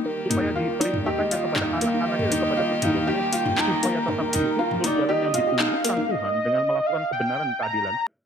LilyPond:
<<
  \new Staff \with { instrumentName = "Soft synth lead" } { \time 4/4 \key ees \major \tempo 4 = 119 bes'4. d''8 ees''4 f''4 | ees''4. f''8 g''4 bes''4 | bes'4. d''8 ees''4 f''4 | ees''4. f''8 g''4 bes''4 | }
  \new Staff \with { instrumentName = "Grand piano" } { \time 4/4 \key ees \major r8 ees'8 f'8 ees'8 g'8 f'8 ees'8 bes8 | r8 ees'8 f'8 ees'8 g'8 f'8 ees'8 bes8 | r8 ees'8 f'8 ees'8 g'8 f'8 ees'8 bes8 | r1 | }
  \new Staff \with { instrumentName = "Synth arpeggio sound" } { \time 4/4 \key ees \major ees'16 r16 bes16 ees'16 r16 bes'16 ees'16 r16 ees'16 ees'16 r16 g'16 ees'16 r16 bes16 ees'16 | r16 bes'16 ees'16 r16 ees'16 ees'16 r16 g'16 ees'16 r16 bes16 ees'16 r16 bes'16 ees'16 r16 | ees'16 ees'16 r16 g'16 ees'16 r16 bes16 ees'16 ees'16 ees'16 r16 g'16 ees'16 r16 bes16 ees'16 | r1 | }
  \new Staff \with { instrumentName = "String quartet" } { \clef bass \time 4/4 \key ees \major <ees g bes g'>1~ | <ees g bes g'>1~ | <ees g bes g'>1 | r1 | }
  \new DrumStaff \with { instrumentName = "Drums" } \drummode { \time 4/4 r8 <hh toml>8 r8 hh16 toml16 r8 hh8 <hc toml>8 hh8 | r16 toml16 hh8 r8 <hh toml>8 r8 hh16 toml16 hc8 hh8 | toml8 hh8 r16 toml16 hh8 r8 <hh toml>8 hc8 hh16 toml16 | r4 r4 r4 r4 | }
>>